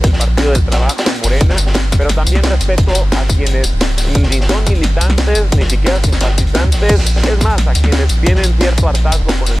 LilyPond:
<<
  \new Staff \with { instrumentName = "Sub bass" } { \clef bass \time 4/4 \key bes \major \tempo 4 = 175 bes,,2~ bes,,8 r4 g,,8 | g,,2~ g,,8 c,4 g,,8 | g,,2~ g,,8 e,,16 d,,4~ d,,16 | g,,2~ g,,8 c,4 g,,8 |
g,,2. d,8 a,,8 | bes,,2~ bes,,8 d,4 bes,,8 | bes,,2~ bes,,8 g,,16 f,,4~ f,,16 | }
  \new DrumStaff \with { instrumentName = "Drums" } \drummode { \time 4/4 <hh bd>16 sn16 <hh tamb>8 <hh sn>16 sn16 <hh hho bd tamb>8 <hh sn>16 sn16 <hh tamb>16 <hh sn tamb>16 <hh sn>16 hh16 <hh hho sn tamb>8 | <hh bd>16 sn16 <hh tamb>16 sn16 <hh sn>8 <hh bd sn tamb>16 hh16 <hh sn>8 <hh tamb>16 sn16 <hh sn>16 hh16 <hh tamb>8 | <hh bd>16 sn16 <hh tamb>8 <hh sn>16 sn16 <hh hho bd tamb>8 hh8 <hh tamb>8 <hh sn>16 hh16 <hh hho sn tamb>8 | <hh bd>16 sn16 <hh tamb>16 sn16 <hh sn>8 <hh bd sn tamb>16 hh16 <hh sn>8 <hh tamb>16 sn16 <hh sn>16 hh16 <hh tamb>8 |
<hh bd>16 sn16 <hh tamb>8 <hh sn>16 <sn tamb>16 <hh hho bd tamb>16 <sn tamb>16 <hh sn>8 <hh bd tamb>16 hh16 <hh sn>16 bd16 <hh hho sn tamb>8 | <cymc hh bd>16 sn16 <hh tamb>16 sn16 <hh sn>8 <hh bd sn tamb>16 hh16 <hh sn>8 <hh tamb>16 sn16 <hh sn>16 hh16 <hh tamb>8 | <hh bd>16 sn16 <hh tamb>8 <hh sn>16 sn16 <hh hho bd tamb>8 hh8 <hh tamb>8 <hh sn>16 hh16 <hh hho sn tamb>8 | }
>>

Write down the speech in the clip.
el Partido del Trabajo y Morena, pero también respeto a quienes ni son militantes, ni siquiera simpatizantes, es más, a quienes tienen cierto hartazgo con el